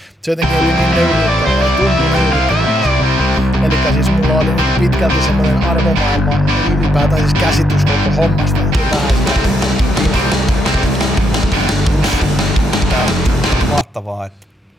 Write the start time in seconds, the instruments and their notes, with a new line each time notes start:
0.43 picked electric bass C2, distorted electric guitar C3 G3 C4 E4, overdriven electric guitar G5
0.59 picked electric bass C2, distorted electric guitar C3 G3 C4 E4
0.77 picked electric bass C2, distorted electric guitar C3 G3 C4 E4
0.93 picked electric bass E2, distorted electric guitar C3 G3 C4 E4, overdriven electric guitar E5
1.11 picked electric bass A1, distorted electric guitar C3 G3 C4 E4
1.28 distorted electric guitar C3 G3 C4 E4, overdriven electric guitar D5
1.46 picked electric bass C2, distorted electric guitar C3 G3 C4 E4, overdriven electric guitar C5
1.62 distorted electric guitar C3 G3 C4 E4, overdriven electric guitar D5
1.80 picked electric bass C2, distorted electric guitar C3 G3 C4 E4
1.87 overdriven electric guitar E5
1.98 picked electric bass C2, distorted electric guitar C3 G3 C4 E4
2.15 picked electric bass C2, distorted electric guitar C3 G3 C4 E4, overdriven electric guitar G5
2.32 picked electric bass C2, distorted electric guitar C3 G3 C4 E4, overdriven electric guitar F5
2.49 picked electric bass A1, distorted electric guitar C3 G3 C4 E4, overdriven electric guitar E5
2.66 picked electric bass A2, distorted electric guitar C3 G3 C4 E4
2.83 picked electric bass C2, distorted electric guitar C3 G3 C4 E4
3.00 picked electric bass C2, distorted electric guitar C3 G3 C4 E4
3.18 picked electric bass C2, distorted electric guitar C3 G3 C4
3.36 picked electric bass C2, distorted electric guitar C3 G3
3.53 picked electric bass C2, distorted electric guitar C3 G3
3.70 distorted electric guitar C3 G3 C4
3.87 picked electric bass C2, distorted electric guitar C3 G3
4.06 distorted electric guitar C3 G3
4.23 picked electric bass C2, distorted electric guitar C3 G3
4.41 picked electric bass C2, distorted electric guitar C3 G3
4.58 picked electric bass C2, distorted electric guitar C3 G3 C4
4.75 picked electric bass C2, distorted electric guitar C3 G3
4.93 picked electric bass C2, distorted electric guitar C3 G3
5.10 picked electric bass C2, distorted electric guitar C3 G3 C4
5.27 picked electric bass C2, distorted electric guitar C3 G3
5.46 distorted electric guitar C3 G3
5.62 picked electric bass C2, distorted electric guitar C3 G3
5.79 distorted electric guitar C3 G3
5.97 picked electric bass G1, distorted electric guitar G2 D3 G3
6.15 picked electric bass G1, distorted electric guitar G2 D3
6.32 picked electric bass G1, distorted electric guitar G2 D3
6.49 distorted electric guitar G2 D3 G3
6.66 picked electric bass G1, distorted electric guitar G2 D3
6.84 distorted electric guitar G2 D3
7.01 picked electric bass G1, distorted electric guitar G2 D3
7.19 picked electric bass G1, distorted electric guitar G2 D3
7.35 picked electric bass G1, distorted electric guitar G2 D3 G3
7.53 picked electric bass G1, distorted electric guitar G2 D3
7.70 picked electric bass G1, distorted electric guitar G2 D3
7.88 picked electric bass G1, distorted electric guitar G2 D3 G3
8.05 picked electric bass G1, distorted electric guitar G2 D3
8.23 distorted electric guitar G2 D3
8.40 picked electric bass G1, distorted electric guitar G2 D3
8.57 distorted electric guitar G2 D3
8.75 picked electric bass C2, distorted electric guitar C3 G3 C4, kick, open hi-hat
8.93 picked electric bass C2, distorted electric guitar C3 G3, snare
9.10 picked electric bass C2, distorted electric guitar C3 G3, kick, open hi-hat
9.27 distorted electric guitar C3 G3 C4, snare
9.36 kick
9.44 picked electric bass C2, distorted electric guitar C3 G3, kick, open hi-hat
9.62 distorted electric guitar C3 G3, snare
9.79 picked electric bass C2, distorted electric guitar C3 G3, kick, open hi-hat
9.96 picked electric bass C2, distorted electric guitar C3 G3, snare
10.05 kick
10.13 picked electric bass C2, distorted electric guitar C3 G3 C4, kick, open hi-hat
10.31 picked electric bass C2, distorted electric guitar C3 G3, snare
10.48 picked electric bass C2, distorted electric guitar C3 G3, kick, open hi-hat
10.65 picked electric bass C2, distorted electric guitar C3 G3 C4, snare
10.74 kick
10.83 picked electric bass C2, distorted electric guitar C3 G3, kick, open hi-hat
11.00 distorted electric guitar C3 G3, snare
11.16 picked electric bass A1, distorted electric guitar C3 G3, kick, open hi-hat
11.34 distorted electric guitar C3 G3, snare
11.43 kick
11.52 picked electric bass G1, distorted electric guitar G2 D3 G3, kick, open hi-hat
11.68 picked electric bass G1, distorted electric guitar G2 D3, snare
11.86 picked electric bass G1, distorted electric guitar G2 D3, kick, open hi-hat
12.03 distorted electric guitar G2 D3 G3, snare
12.13 kick
12.20 picked electric bass G1, distorted electric guitar G2 D3, kick, open hi-hat
12.39 distorted electric guitar G2 D3, snare
12.56 picked electric bass G1, distorted electric guitar G2 D3, kick, open hi-hat
12.73 picked electric bass G1, distorted electric guitar G2 D3, snare
12.82 kick
12.90 picked electric bass F1, distorted electric guitar F2 C3 F3, kick, open hi-hat
13.08 picked electric bass F1, distorted electric guitar F2 C3, snare
13.25 picked electric bass F1, distorted electric guitar F2 C3, kick, open hi-hat
13.43 picked electric bass F1, distorted electric guitar F2 C3 F3, snare
13.52 kick
13.60 picked electric bass F1, distorted electric guitar F2 C3, kick, open hi-hat
13.78 snare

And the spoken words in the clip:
Se jotenkin oli niin nöyryyttävä tai tuntui nöyryyttävältä silloin. Eli siis mulla oli niin pitkälti semmoinen arvomaailma, ylipäätään siis käsitys koko hommasta, niin oli vähän sellainen niin kuin vino. Jussi, tämä on mahtavaa, että